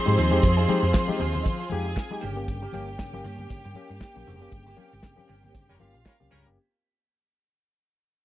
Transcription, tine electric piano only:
0.06 0.18 G#3 medium
0.06 0.18 D#4 medium
0.06 0.18 G4 medium
0.18 0.32 F3 medium
0.31 0.43 G#3 medium
0.31 0.43 D#4 medium
0.31 0.44 G4 medium
0.43 0.57 F3 medium
0.58 0.62 D#4 soft
0.58 0.62 G4 soft
0.68 0.83 G#3 medium
0.68 0.83 D#4 medium
0.68 0.84 G4 medium
0.95 1.09 F3 medium
1.08 1.20 G#3 medium
1.08 1.20 D#4 medium
1.08 1.19 G4 medium
1.21 1.26 D#4 soft
1.21 1.26 G4 soft
1.46 1.60 F3 medium
1.72 1.86 G#3 medium
1.72 1.86 D#4 medium
1.72 1.86 G4 medium
1.87 1.91 D#4 soft
1.87 1.91 G4 soft
2.11 2.23 G#3 medium
2.11 2.23 D#4 medium
2.11 2.23 G4 medium
2.23 2.37 G2 medium
2.23 2.37 C#3 medium
2.36 2.48 A#3 medium
2.36 2.48 C#4 medium
2.36 2.48 G4 medium
2.48 2.62 G2 medium
2.48 2.62 C#3 medium
2.62 2.67 C#4 soft
2.62 2.67 G4 soft
2.74 2.88 A#3 medium
2.74 2.88 C#4 medium
2.74 2.88 G4 medium
3.00 3.14 G2 medium
3.00 3.14 C#3 medium
3.13 3.25 A#3 medium
3.13 3.23 C#4 medium
3.13 3.24 G4 medium
3.25 3.30 C#4 soft
3.25 3.30 G4 soft
3.50 3.65 G2 medium
3.50 3.65 C#3 medium
3.76 3.90 A#3 medium
3.76 3.88 C#4 medium
3.76 3.88 G4 medium
3.89 3.94 C#4 soft
3.89 3.94 G4 soft
4.14 4.26 A#3 medium
4.14 4.27 C#4 medium
4.14 4.27 G4 medium
4.27 4.42 G2 medium
4.27 4.42 C#3 medium
4.41 4.53 A#3 medium
4.41 4.53 C#4 medium
4.41 4.53 G4 medium
4.51 4.66 G2 medium
4.51 4.66 C#3 medium
4.67 4.71 C#4 soft
4.67 4.71 G4 soft
4.77 4.92 A#3 medium
4.77 4.92 C#4 medium
4.77 4.92 G4 medium
5.03 5.18 G2 medium
5.03 5.18 C#3 medium
5.16 5.29 A#3 medium
5.16 5.28 C#4 medium
5.16 5.28 G4 loud
5.29 5.35 C#4 soft
5.29 5.35 G4 soft
5.54 5.69 G2 medium
5.54 5.69 C#3 medium
5.80 5.95 A#3 medium
5.80 5.93 C#4 medium
5.80 5.93 G4 loud
5.94 5.99 C#4 soft
5.94 5.99 G4 soft
6.20 6.32 A#3 medium
6.20 6.32 C#4 medium
6.20 6.32 G4 medium
6.31 6.46 G2 medium
6.31 6.46 C#3 medium
6.46 6.57 A#3 medium
6.46 6.57 C#4 medium
6.46 6.58 G4 medium

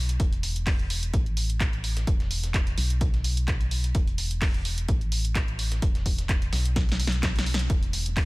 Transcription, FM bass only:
0.00 0.18 B1 medium
0.20 1.11 E1 medium
1.14 2.05 A1 medium
2.07 2.75 E1 medium
2.78 3.93 B1 medium
3.95 4.86 E1 medium
4.89 5.80 A1 medium
5.82 6.50 E1 medium
6.53 7.68 B1 medium
7.70 8.25 E1 medium

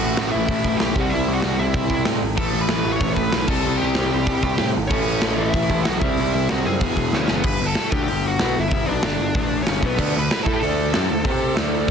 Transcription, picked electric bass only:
0.01 0.14 A1 medium
0.17 0.30 A1 medium
0.34 0.47 A1 loud
0.49 0.62 A1 loud
0.65 0.78 A1 loud
0.81 0.94 B1 loud
0.96 1.09 C2 medium
1.13 1.26 C2 loud
1.28 1.41 C2 medium
1.44 1.57 C2 loud
1.59 1.72 C2 loud
1.75 1.88 C2 loud
1.90 2.04 C2 loud
2.07 2.20 A2 loud
2.22 2.36 G#1 medium
2.53 2.67 A1 medium
2.68 2.82 A1 medium
2.85 2.99 A1 medium
3.01 3.14 A1 loud
3.17 3.30 A1 loud
3.35 3.49 B1 loud
3.49 3.62 C2 medium
3.66 3.79 C2 loud
3.82 3.95 C2 loud
3.98 4.11 C2 loud
4.14 4.26 C2 medium
4.28 4.41 C2 loud
4.43 4.57 C2 loud
4.60 4.73 A2 loud
4.77 4.90 G#1 loud
4.91 5.05 A1 medium
5.07 5.21 A1 loud
5.22 5.36 A1 medium
5.38 5.52 A1 loud
5.54 5.68 A1 loud
5.70 5.84 A1 loud
5.87 6.00 B1 loud
6.02 6.16 C2 medium
6.18 6.32 C2 loud
6.34 6.47 C2 medium
6.51 6.64 C2 medium
6.66 6.80 F#2 loud
6.82 6.95 E1 medium
6.97 7.11 E1 loud
7.13 7.26 D2 loud
7.29 7.42 F#1 medium
7.45 7.59 G1 medium
7.61 7.75 G1 medium
7.92 8.07 D2 loud
8.09 8.38 G1 medium
8.41 8.55 B1 loud
8.58 8.71 G1 medium
8.72 8.86 G1 medium
8.89 9.03 B1 loud
9.05 9.19 G1 medium
9.19 9.34 G1 medium
9.35 9.64 A1 loud
9.68 9.82 G1 loud
9.83 9.97 B1 loud
9.98 10.13 D2 loud
10.16 10.30 D2 medium
10.47 10.61 A2 loud
10.64 10.92 D2 loud
10.96 11.09 F#2 loud
11.11 11.25 D2 medium
11.25 11.55 C3 loud
11.59 11.91 D2 loud

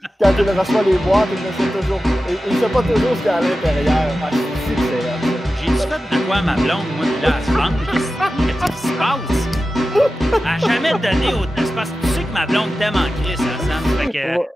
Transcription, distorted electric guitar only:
0.24 0.46 E2 loud
0.24 0.47 B2 loud
0.24 0.47 E3 loud
0.48 muted distorted electric guitar stroke medium
0.69 1.14 D3 medium
0.69 1.14 A3 medium
0.69 1.15 D4 medium
1.14 1.37 B2 loud
1.14 1.37 F#3 loud
1.14 1.37 B3 loud
1.36 1.59 E2 medium
1.36 1.60 B2 medium
1.36 1.60 E3 loud
2.50 2.73 B2 medium
2.50 2.73 F#3 medium
2.50 2.74 B3 loud
2.73 muted distorted electric guitar stroke soft
2.95 3.18 E2 loud
2.95 3.18 B2 loud
2.95 3.18 E3 loud
3.18 3.40 D3 loud
3.18 3.41 A3 medium
3.18 3.41 D4 medium
3.41 muted distorted electric guitar stroke medium
3.65 3.86 E2 loud
3.65 3.87 B2 loud
3.65 3.87 E3 loud
3.87 4.09 E2 loud
3.87 4.09 B2 loud
3.87 4.10 E3 loud
4.10 muted distorted electric guitar stroke medium
4.32 4.77 D3 medium
4.32 4.77 A3 loud
4.32 4.77 D4 loud
4.77 4.99 B2 loud
4.77 4.99 F#3 loud
4.77 5.00 B3 loud
5.00 5.22 E2 loud
5.00 5.22 B2 loud
5.00 5.23 E3 loud
6.12 6.34 B2 medium
6.12 6.35 F#3 loud
6.12 6.35 B3 medium
6.35 muted distorted electric guitar stroke medium
6.55 7.01 A2 loud
6.55 7.02 E3 medium
6.55 7.01 A3 medium
7.01 7.47 D3 medium
7.01 7.47 A3 loud
7.01 7.47 D4 loud
7.47 7.69 E2 medium
7.47 7.69 B2 medium
7.47 7.70 E3 loud
7.70 7.91 E2 medium
7.70 7.91 B2 medium
7.93 8.14 E2 medium
7.93 8.14 B2 medium
8.15 8.37 E2 medium
8.15 8.37 B2 medium
8.15 8.37 E3 medium
8.38 8.59 E2 medium
8.38 8.59 B2 medium
8.63 8.83 E2 medium
8.63 8.83 B2 medium
8.84 9.06 E2 medium
8.84 9.06 B2 medium
8.84 9.07 E3 medium
9.08 9.28 E2 medium
9.08 9.28 B2 medium
9.29 9.51 E2 loud
9.29 9.51 B2 loud
9.29 9.52 E3 loud
9.53 9.73 E2 medium
9.53 9.73 B2 medium
9.75 9.96 E2 medium
9.75 9.96 B2 medium
9.98 10.19 E2 medium
9.98 10.19 B2 medium
9.98 10.20 E3 medium
10.20 10.42 A2 medium
10.20 10.42 E3 medium
10.20 10.43 A3 loud
10.44 10.64 A2 medium
10.44 10.64 E3 medium
10.66 10.88 A#2 loud
10.66 10.88 F3 medium
10.66 10.88 A#3 loud
10.89 11.09 A#2 medium
10.89 11.10 F3 medium
11.12 11.33 E2 medium
11.12 11.33 B2 medium
11.12 11.34 E3 loud
11.34 11.55 E2 medium
11.34 11.55 B2 medium
11.56 11.77 E2 medium
11.56 11.78 B2 medium
11.80 12.01 E2 medium
11.80 12.02 B2 medium
11.80 12.02 E3 medium
12.04 12.24 E2 medium
12.04 12.24 B2 medium
12.27 12.47 E2 medium
12.27 12.47 B2 medium
12.49 12.70 E2 medium
12.49 12.70 B2 loud
12.49 12.71 E3 loud
12.72 12.92 E2 medium
12.72 12.92 B2 medium
12.94 13.16 E2 medium
12.94 13.16 B2 medium
12.94 13.16 E3 loud
13.18 13.38 E2 medium
13.18 13.38 B2 medium
13.41 13.61 E2 medium
13.41 13.61 B2 medium
13.63 13.84 E2 medium
13.63 13.85 B2 medium
13.63 13.85 E3 medium
13.86 14.07 D3 medium
13.86 14.08 A3 medium
13.86 14.08 D4 medium

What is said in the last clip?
quand il reçoit les boîtes, il ne sait toujours, il, sait pas toujours ce qu'il y a à l'intérieur. Que c'est hot, ça. J'ai-tu fait de quoi à ma blonde, moi, puis là, elle se venge? Qu'est-ce qui se passe? Elle n'a jamais donné autant. C'est parce que tu sais que ma blonde t'aime en crise, hein, Sam? Fait que,